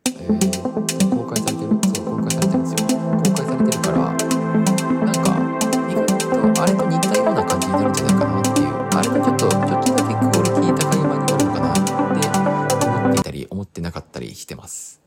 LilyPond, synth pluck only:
\new Staff \with { instrumentName = "Synth pluck" } { \time 4/4 \key a \minor \tempo 4 = 127 c'16 r16 a16 g16 r16 c'16 a16 r16 g16 c'16 r16 a16 c'16 r16 a16 g16 | r16 c'16 a16 r16 g16 c'16 r16 a16 c'16 r16 a16 g16 r16 c'16 a16 r16 | g16 c'16 r16 a16 c'16 r16 a16 g16 r16 c'16 a16 r16 g16 c'16 r16 a16 | c'16 r16 a16 g16 r16 c'16 a16 r16 g16 c'16 r16 g16 c''16 e'16 a'16 c'16 |
r16 d'16 c'16 r16 g16 d'16 r16 c'16 d'16 r16 c'16 g16 r16 d'16 c'16 r16 | g16 d'16 r16 c'16 d'16 r16 c'16 g16 r16 d'16 c'16 r16 g16 d'16 r16 c'16 | d'16 r16 c'16 g16 r16 d'16 c'16 r16 g16 d'16 r16 c'16 d'16 r16 c'16 g16 | }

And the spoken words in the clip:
えー、っと、公開されてる？そう、公開されてるんですよ。公開されてるから、なんか、意外とあれと似たような感じになるんじゃないかなっていう、あれのちょっと、ちょっとだけクオリティ高い版になるのかなって思っていたり、思ってなかったりしてます。